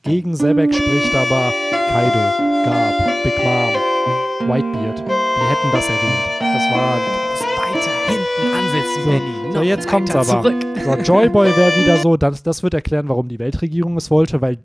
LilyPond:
<<
  \new Staff \with { instrumentName = "Fiddle" } { \time 12/8 \key g \mixolydian \tempo 4. = 60 r4 d''4. f''4. f''8 d''4 c''8~ | c''8 r4 c''4 d''4 g''8 c''4 c''8 d''8 | b'2 r2. d''4 | }
  \new Staff \with { instrumentName = "Steel-string acoustic guitar" } { \time 12/8 \key g \mixolydian << { r8 d'8 f'4 g'8 f'4 d'8 f'4 g'8 f'8 | r8 bes8 e'4 bes'8 e'4 bes8 e'4 bes'8 e'8 | r8 b8 f'4 b'8 f'4 b8 f'4 b'8 d'16 f'16 | } \\ { g,4 r8 b4 r8 g,4 r8 b4 r8 | c4 r8 g4 r8 c4 r8 g4 r8 | g,4 r8 g4 r8 g,4 r8 g4 r8 | } >> }
>>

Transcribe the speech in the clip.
Gegen Zelbeck spricht aber Kaido, Garb, Big Mom, Whitebeard. Die hätten das erwähnt. Das war du musst weiter hinten ansetzen, So, Benny. so, Noch jetzt weiter kommt's aber. zurück. So, Joyboy wäre wieder so, das, das wird erklären, warum die Weltregierung es wollte, weil